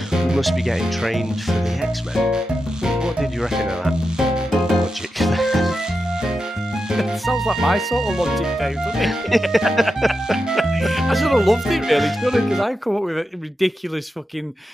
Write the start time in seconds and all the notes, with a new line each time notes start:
0.12 F2 F4 G#4 C5, low conga, short guiro
0.29 low conga, short guiro
0.46 F2, cowbell, low conga, long guiro
0.79 F4 G#4 C5, high conga, short guiro
0.97 short guiro
1.13 G#2, cowbell, low conga, long guiro
1.30 high conga
1.47 F2 F4 G#4 C5, high conga, low conga, short guiro
1.65 short guiro
1.82 A#1, cowbell, long guiro
2.15 F4 A#4 C#5, high conga, short guiro
2.33 short guiro
2.49 C#2, cowbell, low conga, long guiro
2.66 high conga
2.83 A#1 F4 A#4 C5, high conga, low conga, short guiro
3.00 short guiro
3.17 C2, cowbell, low conga, long guiro
3.51 E4 G4 C5, high conga, short guiro
3.68 short guiro
3.85 E2, cowbell, low conga, long guiro
4.02 high conga
4.18 C2 E4 G4 C5, high conga, low conga, low timbale, short guiro
4.36 short guiro
4.52 F2 F4 G#4 C5, high conga, high timbale, long guiro
4.69 F2 F4 G#4 C5, high conga, high timbale, long guiro
5.20 F2 F4 G#4 C5, high conga, high timbale, long guiro
5.37 C5
5.54 F2 F4 G#4 C5, high conga, high timbale, long guiro
5.71 E5
5.88 F2 F5, long guiro
6.05 F5
6.22 C2 F4 G#4 C5 D#5, high conga, short guiro
6.39 F5, short guiro
6.56 G#2, long guiro
6.73 G#5, high conga
6.89 G#2 F4 G#4 C5 G5, high conga, short guiro
7.07 F5, short guiro
7.24 A#1 A#5, long guiro
7.57 F2 C#4 F4 A#4, high conga, short guiro
7.75 short guiro
7.92 C#2, long guiro
8.09 C#5, high conga
8.25 C#2 C#4 F4 A#4, high conga, short guiro
8.43 D#5, short guiro
8.59 D#2 F5, long guiro
8.76 F5
8.94 A#1 A#3 D#4 G4 D#5, high conga, short guiro
9.11 F5, short guiro
9.28 G2 D#5, long guiro
9.61 G2 A#3 D#4 G4, high conga, short guiro
9.79 short guiro
9.95 C2 G5, long guiro
10.18 G5
10.29 G2 C4 E4 G4, high conga, short guiro
10.47 E5, short guiro
10.64 E2, long guiro
10.80 C5, high conga
10.97 E2 C4 E4 G4, high conga, short guiro
11.14 E5, short guiro
11.31 F2 F5, long guiro
11.48 F5
11.65 C2 C4 F4 G#4 D#5, high conga, short guiro
11.82 F5, short guiro
11.99 G#2, long guiro
12.16 G#5
12.33 G#2 C4 F4 G#4 G5, high conga, short guiro
12.50 F5, short guiro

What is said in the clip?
We must be getting trained for the X Men. what did you reckon of that logic there? it sounds like my sort of logic, Dave, doesn't it? I should have loved it, really, should because I come up with ridiculous fucking